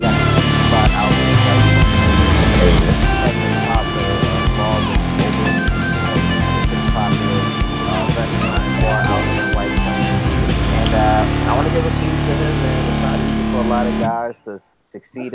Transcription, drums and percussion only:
0.13 open hi-hat medium
0.38 snare loud
0.61 open hi-hat medium
0.86 kick loud
0.86 snare medium
1.10 snare medium
1.34 high tom medium
1.57 high tom medium
1.81 kick loud
1.81 mid tom medium
1.93 mid tom medium
2.06 mid tom loud
2.18 mid tom medium
2.30 mid tom loud
2.42 floor tom loud
2.54 floor tom loud
2.66 floor tom loud
2.78 kick loud
2.78 crash medium
3.02 kick medium
3.02 closed hi-hat medium
3.26 snare loud
3.26 closed hi-hat medium
3.51 closed hi-hat medium
3.74 kick loud
3.74 closed hi-hat medium
3.98 closed hi-hat medium
4.22 snare loud
4.22 closed hi-hat medium
4.46 kick medium
4.46 closed hi-hat medium
4.70 closed hi-hat medium
4.95 kick medium
4.95 closed hi-hat medium
5.19 snare loud
5.19 closed hi-hat medium
5.43 closed hi-hat medium
5.67 kick medium
5.67 closed hi-hat medium
5.80 snare soft
5.92 closed hi-hat medium
6.16 snare medium
6.16 closed hi-hat medium
6.40 closed hi-hat medium
6.64 kick loud
6.64 closed hi-hat medium
6.88 kick medium
6.88 closed hi-hat medium
7.12 snare loud
7.12 closed hi-hat medium
7.36 closed hi-hat soft
7.60 kick medium
7.60 closed hi-hat medium
7.73 snare soft
7.85 closed hi-hat soft
8.09 snare medium
8.09 closed hi-hat medium
8.33 closed hi-hat medium
8.56 kick loud
8.56 closed hi-hat medium
8.81 kick medium
8.81 closed hi-hat medium
9.04 cross-stick medium
9.04 closed hi-hat medium
9.29 closed hi-hat medium
9.53 kick medium
9.53 closed hi-hat medium
9.77 kick medium
9.77 closed hi-hat medium
10.01 snare soft
10.13 high tom soft
10.25 mid tom medium
10.38 floor tom medium
10.49 snare medium
10.49 floor tom medium
10.49 crash medium

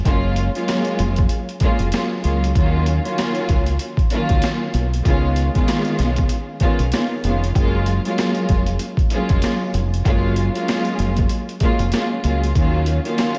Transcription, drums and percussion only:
0.05 kick loud
0.05 closed hi-hat medium
0.36 closed hi-hat medium
0.55 closed hi-hat medium
0.68 cross-stick medium
0.68 snare loud
0.68 closed hi-hat medium
0.85 closed hi-hat soft
0.99 closed hi-hat medium
1.16 kick medium
1.16 closed hi-hat medium
1.29 closed hi-hat loud
1.49 closed hi-hat soft
1.60 kick medium
1.60 closed hi-hat medium
1.79 closed hi-hat medium
1.92 cross-stick medium
1.92 snare loud
1.92 closed hi-hat medium
2.24 closed hi-hat medium
2.44 closed hi-hat medium
2.55 kick loud
2.55 closed hi-hat medium
2.86 closed hi-hat medium
3.05 closed hi-hat medium
3.18 cross-stick medium
3.18 snare loud
3.18 closed hi-hat medium
3.35 closed hi-hat soft
3.49 kick medium
3.49 closed hi-hat medium
3.66 closed hi-hat medium
3.79 closed hi-hat loud
3.97 kick medium
3.97 closed hi-hat soft
4.10 closed hi-hat medium
4.29 kick loud
4.29 closed hi-hat medium
4.42 cross-stick medium
4.42 snare loud
4.42 closed hi-hat medium
4.74 closed hi-hat medium
4.94 closed hi-hat medium
5.05 kick loud
5.05 closed hi-hat medium
5.36 closed hi-hat medium
5.55 kick medium
5.55 closed hi-hat medium
5.68 cross-stick medium
5.68 snare loud
5.68 closed hi-hat medium
5.85 closed hi-hat soft
5.99 snare soft
5.99 closed hi-hat medium
6.16 kick medium
6.16 closed hi-hat medium
6.29 closed hi-hat loud
6.60 kick medium
6.60 closed hi-hat medium
6.79 closed hi-hat medium
6.92 cross-stick medium
6.92 snare loud
6.92 closed hi-hat medium
7.24 closed hi-hat medium
7.44 closed hi-hat medium
7.55 kick loud
7.55 closed hi-hat medium
7.86 closed hi-hat medium
8.05 closed hi-hat medium
8.18 cross-stick medium
8.18 snare loud
8.18 closed hi-hat medium
8.35 closed hi-hat soft
8.49 kick medium
8.49 closed hi-hat medium
8.66 closed hi-hat medium
8.79 closed hi-hat loud
8.97 kick loud
8.97 closed hi-hat soft
9.10 closed hi-hat medium
9.29 kick loud
9.29 closed hi-hat medium
9.42 cross-stick medium
9.42 snare loud
9.42 closed hi-hat medium
9.74 closed hi-hat medium
9.94 closed hi-hat medium
10.05 kick loud
10.05 closed hi-hat medium
10.36 closed hi-hat medium
10.55 closed hi-hat medium
10.68 cross-stick medium
10.68 snare loud
10.68 closed hi-hat medium
10.85 closed hi-hat soft
10.99 closed hi-hat medium
11.17 kick medium
11.17 closed hi-hat medium
11.29 closed hi-hat loud
11.49 closed hi-hat soft
11.60 kick medium
11.60 closed hi-hat medium
11.79 closed hi-hat medium
11.92 cross-stick medium
11.92 snare loud
11.92 closed hi-hat medium
12.24 closed hi-hat medium
12.44 closed hi-hat medium
12.55 kick loud
12.55 closed hi-hat medium
12.86 closed hi-hat medium
13.05 closed hi-hat medium
13.18 cross-stick medium
13.18 snare loud
13.18 closed hi-hat medium
13.35 closed hi-hat soft

